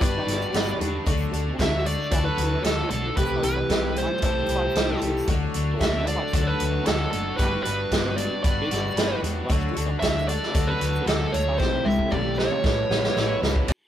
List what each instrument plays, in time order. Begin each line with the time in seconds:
Already playing: overdriven electric guitar G3 D4
0.00 fingered electric bass G1, twelve-string acoustic guitar G3 B3 D4 F#4, overdriven electric guitar B4, lead electric guitar D5, kick, closed hi-hat
0.27 fingered electric bass G1, overdriven electric guitar F#4, snare, closed hi-hat
0.53 fingered electric bass G1, twelve-string acoustic guitar G3 B3 D4 F#4, overdriven electric guitar B4, snare, closed hi-hat
0.80 fingered electric bass E2, overdriven electric guitar D4, closed hi-hat
1.06 fingered electric bass D2, twelve-string acoustic guitar D3 F#3 A3 D4 F#4, overdriven electric guitar D3, kick, closed hi-hat
1.31 fingered electric bass D2, twelve-string acoustic guitar A3 D4 F#4, overdriven electric guitar D4, closed hi-hat
1.59 fingered electric bass D2, overdriven electric guitar D3, twelve-string acoustic guitar F#3 A3 D4 F#4, lead electric guitar E5, kick, snare, closed hi-hat
1.85 twelve-string acoustic guitar A3 D4 F#4, overdriven electric guitar D4, lead electric guitar D5, closed hi-hat
2.11 fingered electric bass D2, twelve-string acoustic guitar D3 F#3 A3 D4 F#4, overdriven electric guitar A4, kick, closed hi-hat
2.24 lead electric guitar B4
2.37 fingered electric bass D2, overdriven electric guitar F#4, closed hi-hat
2.63 fingered electric bass D2, twelve-string acoustic guitar F#3 A3 D4 F#4, lead electric guitar A4, overdriven electric guitar A4, snare, closed hi-hat
2.90 fingered electric bass B1, overdriven electric guitar D4, lead electric guitar A4, closed hi-hat
3.17 fingered electric bass C2, overdriven electric guitar C3, twelve-string acoustic guitar C3 E3 A3 E4 G4, lead electric guitar B4, kick, closed hi-hat
3.43 fingered electric bass C2, overdriven electric guitar E3, twelve-string acoustic guitar A3 E4 G4, lead electric guitar B4, closed hi-hat
3.69 fingered electric bass C2, twelve-string acoustic guitar E3 A3 E4 G4, overdriven electric guitar A3, kick, snare, closed hi-hat
3.96 overdriven electric guitar G3, twelve-string acoustic guitar A3 E4 G4, lead electric guitar C5, closed hi-hat
4.22 fingered electric bass C2, twelve-string acoustic guitar C3 E3 A3 E4 G4, overdriven electric guitar A4, lead electric guitar C5, kick, closed hi-hat
4.48 fingered electric bass C2, overdriven electric guitar E4, closed hi-hat
4.75 fingered electric bass C2, twelve-string acoustic guitar E3 A3 E4 G4, overdriven electric guitar A4, snare, closed hi-hat
5.01 fingered electric bass C2, overdriven electric guitar G3, closed hi-hat
5.27 fingered electric bass D2, twelve-string acoustic guitar D3 F#3 A3 D4 F#4, overdriven electric guitar D3, kick, closed hi-hat
5.54 fingered electric bass D2, overdriven electric guitar D4, closed hi-hat
5.79 fingered electric bass D2, overdriven electric guitar D3, twelve-string acoustic guitar F#3 A3 D4 F#4, lead electric guitar E5, kick, snare, closed hi-hat
6.07 overdriven electric guitar D4, lead electric guitar D5, closed hi-hat
6.33 fingered electric bass D2, twelve-string acoustic guitar D3 F#3 A3 D4 F#4, overdriven electric guitar A4, kick, closed hi-hat
6.47 lead electric guitar B4
6.60 fingered electric bass D2, overdriven electric guitar F#4, closed hi-hat
6.85 fingered electric bass D2, twelve-string acoustic guitar F#3 A3 D4 F#4, overdriven electric guitar A4, lead electric guitar A4, snare, closed hi-hat
7.11 fingered electric bass F#1, overdriven electric guitar D4, lead electric guitar A4, closed hi-hat
7.37 fingered electric bass G1, twelve-string acoustic guitar G3 B3 D4 F#4, overdriven electric guitar G3, lead electric guitar B4, kick, closed hi-hat
7.63 fingered electric bass G1, twelve-string acoustic guitar B3 D4 F#4, overdriven electric guitar D4, lead electric guitar B4, closed hi-hat
7.91 fingered electric bass G1, twelve-string acoustic guitar G3 B3 D4 F#4, overdriven electric guitar G3, kick, snare, closed hi-hat
8.16 twelve-string acoustic guitar B3 D4 F#4, overdriven electric guitar D4, lead electric guitar D5, closed hi-hat
8.43 fingered electric bass G1, twelve-string acoustic guitar G3 B3 D4 F#4, overdriven electric guitar B4, lead electric guitar D5, kick, closed hi-hat
8.71 fingered electric bass G1, overdriven electric guitar F#4, snare, closed hi-hat
8.96 fingered electric bass G1, twelve-string acoustic guitar G3 B3 D4 F#4, overdriven electric guitar B4, snare, closed hi-hat
9.23 fingered electric bass E2, overdriven electric guitar D4, closed hi-hat
9.49 fingered electric bass D2, twelve-string acoustic guitar D3 F#3 A3 D4 F#4, overdriven electric guitar D3, kick, closed hi-hat
9.74 fingered electric bass D2, twelve-string acoustic guitar A3 D4 F#4, overdriven electric guitar D4, closed hi-hat
10.00 fingered electric bass D2, overdriven electric guitar D3, twelve-string acoustic guitar F#3 A3 D4 F#4, lead electric guitar E5, kick, snare, closed hi-hat
10.27 twelve-string acoustic guitar A3 D4 F#4, overdriven electric guitar D4, lead electric guitar D5, closed hi-hat
10.43 snare
10.54 fingered electric bass D2, twelve-string acoustic guitar D3 F#3 A3 D4 F#4, overdriven electric guitar A4, kick, closed hi-hat
10.67 lead electric guitar B4
10.80 fingered electric bass D2, overdriven electric guitar F#4, closed hi-hat
11.06 fingered electric bass D2, twelve-string acoustic guitar F#3 A3 D4 F#4, overdriven electric guitar A4, lead electric guitar A4, snare, closed hi-hat
11.33 fingered electric bass D2, overdriven electric guitar D4, lead electric guitar C#5, closed hi-hat
11.58 fingered electric bass C2, twelve-string acoustic guitar C3 E3 A3 E4 G4, overdriven electric guitar C3, lead electric guitar C5, kick, snare
11.84 fingered electric bass C2, overdriven electric guitar E3, lead electric guitar E5, high tom
11.99 kick
12.10 fingered electric bass B1, twelve-string acoustic guitar E3 A3 E4 G4, overdriven electric guitar A3, lead electric guitar D5, kick, mid tom
12.36 overdriven electric guitar G3, twelve-string acoustic guitar A3 E4 G4, lead electric guitar C#5, snare
12.51 mid tom
12.63 fingered electric bass A1, overdriven electric guitar A2, twelve-string acoustic guitar A3 C#4 E4 B4, kick, snare
12.89 fingered electric bass A1, overdriven electric guitar B3, snare
13.04 snare
13.16 fingered electric bass A1, twelve-string acoustic guitar A3 C#4 E4 B4, overdriven electric guitar E4, snare
13.41 fingered electric bass C#2, overdriven electric guitar C#4, snare
13.56 kick
13.68 fingered electric bass B1, twelve-string acoustic guitar B2 F#3 C#4 D4, kick, crash